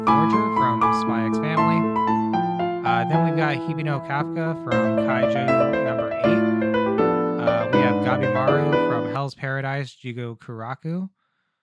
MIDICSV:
0, 0, Header, 1, 2, 480
1, 0, Start_track
1, 0, Key_signature, 0, "minor"
1, 0, Tempo, 501253
1, 77, Time_signature, 6, 3, 24, 8
1, 1997, Tempo, 525855
1, 4877, Tempo, 499168
1, 8642, End_track
2, 0, Start_track
2, 0, Title_t, "Grand piano"
2, 0, Program_c, 0, 0
2, 66, Note_on_c, 0, 86, 111
2, 72, Note_on_c, 0, 45, 77
2, 75, Note_on_c, 0, 83, 87
2, 78, Note_on_c, 0, 80, 89
2, 298, Note_off_c, 0, 83, 0
2, 299, Note_off_c, 0, 80, 0
2, 305, Note_off_c, 0, 45, 0
2, 310, Note_off_c, 0, 86, 0
2, 313, Note_on_c, 0, 84, 99
2, 317, Note_on_c, 0, 57, 65
2, 527, Note_off_c, 0, 84, 0
2, 540, Note_on_c, 0, 83, 95
2, 546, Note_off_c, 0, 57, 0
2, 551, Note_on_c, 0, 45, 64
2, 686, Note_off_c, 0, 83, 0
2, 780, Note_on_c, 0, 86, 103
2, 781, Note_off_c, 0, 45, 0
2, 787, Note_on_c, 0, 57, 62
2, 791, Note_on_c, 0, 83, 76
2, 793, Note_on_c, 0, 80, 78
2, 1019, Note_off_c, 0, 57, 0
2, 1026, Note_on_c, 0, 45, 66
2, 1259, Note_off_c, 0, 45, 0
2, 1268, Note_on_c, 0, 57, 63
2, 1466, Note_off_c, 0, 86, 0
2, 1472, Note_off_c, 0, 83, 0
2, 1473, Note_off_c, 0, 80, 0
2, 1502, Note_off_c, 0, 57, 0
2, 1503, Note_on_c, 0, 84, 105
2, 1508, Note_on_c, 0, 45, 75
2, 1512, Note_on_c, 0, 76, 79
2, 1513, Note_on_c, 0, 81, 79
2, 1724, Note_off_c, 0, 84, 0
2, 1745, Note_off_c, 0, 45, 0
2, 1755, Note_on_c, 0, 57, 59
2, 1851, Note_off_c, 0, 76, 0
2, 1852, Note_off_c, 0, 81, 0
2, 1875, Note_on_c, 0, 83, 89
2, 1986, Note_on_c, 0, 81, 90
2, 1992, Note_off_c, 0, 57, 0
2, 1992, Note_on_c, 0, 45, 58
2, 1998, Note_off_c, 0, 83, 0
2, 2131, Note_off_c, 0, 81, 0
2, 2224, Note_off_c, 0, 45, 0
2, 2224, Note_on_c, 0, 79, 86
2, 2228, Note_on_c, 0, 53, 63
2, 2443, Note_off_c, 0, 79, 0
2, 2461, Note_on_c, 0, 77, 85
2, 2463, Note_off_c, 0, 53, 0
2, 2467, Note_on_c, 0, 65, 58
2, 2609, Note_off_c, 0, 77, 0
2, 2703, Note_off_c, 0, 65, 0
2, 2704, Note_on_c, 0, 79, 79
2, 2711, Note_on_c, 0, 53, 50
2, 2926, Note_off_c, 0, 79, 0
2, 2947, Note_off_c, 0, 53, 0
2, 2950, Note_on_c, 0, 80, 85
2, 2956, Note_on_c, 0, 52, 64
2, 2961, Note_on_c, 0, 71, 60
2, 2961, Note_on_c, 0, 76, 63
2, 3193, Note_off_c, 0, 52, 0
2, 3203, Note_on_c, 0, 64, 52
2, 3439, Note_off_c, 0, 64, 0
2, 3448, Note_on_c, 0, 52, 50
2, 3681, Note_off_c, 0, 52, 0
2, 3681, Note_off_c, 0, 80, 0
2, 3683, Note_on_c, 0, 64, 54
2, 3919, Note_off_c, 0, 64, 0
2, 3922, Note_on_c, 0, 52, 56
2, 4137, Note_off_c, 0, 71, 0
2, 4137, Note_off_c, 0, 76, 0
2, 4161, Note_off_c, 0, 52, 0
2, 4163, Note_on_c, 0, 64, 50
2, 4398, Note_on_c, 0, 72, 110
2, 4399, Note_off_c, 0, 64, 0
2, 4404, Note_on_c, 0, 45, 75
2, 4519, Note_on_c, 0, 76, 72
2, 4521, Note_off_c, 0, 72, 0
2, 4635, Note_on_c, 0, 74, 75
2, 4640, Note_off_c, 0, 76, 0
2, 4747, Note_on_c, 0, 76, 79
2, 4756, Note_off_c, 0, 74, 0
2, 4865, Note_on_c, 0, 74, 93
2, 4869, Note_off_c, 0, 76, 0
2, 4986, Note_on_c, 0, 77, 76
2, 4991, Note_off_c, 0, 74, 0
2, 5092, Note_off_c, 0, 45, 0
2, 5108, Note_on_c, 0, 76, 108
2, 5112, Note_off_c, 0, 77, 0
2, 5112, Note_on_c, 0, 57, 58
2, 5118, Note_on_c, 0, 60, 57
2, 5119, Note_on_c, 0, 64, 63
2, 5225, Note_on_c, 0, 74, 83
2, 5233, Note_off_c, 0, 76, 0
2, 5350, Note_on_c, 0, 72, 98
2, 5351, Note_off_c, 0, 74, 0
2, 5471, Note_on_c, 0, 76, 74
2, 5474, Note_off_c, 0, 72, 0
2, 5592, Note_on_c, 0, 74, 71
2, 5594, Note_off_c, 0, 76, 0
2, 5633, Note_off_c, 0, 57, 0
2, 5637, Note_off_c, 0, 60, 0
2, 5638, Note_off_c, 0, 64, 0
2, 5715, Note_off_c, 0, 74, 0
2, 5715, Note_on_c, 0, 76, 77
2, 5835, Note_on_c, 0, 74, 102
2, 5837, Note_off_c, 0, 76, 0
2, 5843, Note_on_c, 0, 45, 78
2, 5845, Note_on_c, 0, 65, 82
2, 6053, Note_off_c, 0, 74, 0
2, 6179, Note_off_c, 0, 65, 0
2, 6199, Note_on_c, 0, 72, 88
2, 6317, Note_on_c, 0, 71, 93
2, 6320, Note_off_c, 0, 72, 0
2, 6433, Note_on_c, 0, 67, 72
2, 6439, Note_off_c, 0, 71, 0
2, 6541, Note_off_c, 0, 45, 0
2, 6550, Note_on_c, 0, 69, 100
2, 6556, Note_off_c, 0, 67, 0
2, 6560, Note_on_c, 0, 53, 56
2, 6561, Note_on_c, 0, 59, 59
2, 6562, Note_on_c, 0, 62, 73
2, 7007, Note_off_c, 0, 62, 0
2, 7022, Note_on_c, 0, 74, 99
2, 7034, Note_off_c, 0, 69, 0
2, 7078, Note_off_c, 0, 53, 0
2, 7079, Note_off_c, 0, 59, 0
2, 7151, Note_off_c, 0, 74, 0
2, 7151, Note_on_c, 0, 72, 75
2, 7269, Note_on_c, 0, 71, 100
2, 7276, Note_off_c, 0, 72, 0
2, 7276, Note_on_c, 0, 44, 77
2, 7279, Note_on_c, 0, 62, 78
2, 7599, Note_off_c, 0, 71, 0
2, 7615, Note_off_c, 0, 62, 0
2, 7637, Note_on_c, 0, 74, 74
2, 7751, Note_on_c, 0, 72, 95
2, 7759, Note_off_c, 0, 74, 0
2, 7871, Note_on_c, 0, 76, 82
2, 7876, Note_off_c, 0, 72, 0
2, 7976, Note_off_c, 0, 44, 0
2, 7987, Note_on_c, 0, 74, 101
2, 7994, Note_on_c, 0, 52, 59
2, 7995, Note_off_c, 0, 76, 0
2, 7999, Note_on_c, 0, 59, 59
2, 7999, Note_on_c, 0, 68, 80
2, 8003, Note_on_c, 0, 62, 66
2, 8220, Note_off_c, 0, 68, 0
2, 8225, Note_off_c, 0, 62, 0
2, 8227, Note_on_c, 0, 71, 100
2, 8231, Note_off_c, 0, 74, 0
2, 8239, Note_on_c, 0, 62, 75
2, 8512, Note_off_c, 0, 52, 0
2, 8515, Note_off_c, 0, 59, 0
2, 8642, Note_off_c, 0, 62, 0
2, 8642, Note_off_c, 0, 71, 0
2, 8642, End_track
0, 0, End_of_file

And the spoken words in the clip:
Forger from Spy X Family. Uh, then we've got Hibino Kafka from Kaiju number eight. Uh, we have Gabimaru from Hell's Paradise, Jigokuraku.